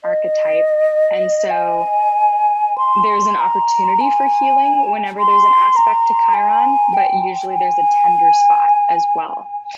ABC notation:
X:1
M:4/4
L:1/8
Q:1/4=51
K:Ab
V:1 name="Flute"
e2 a2 c' b a2 | c' b a g a3 z |]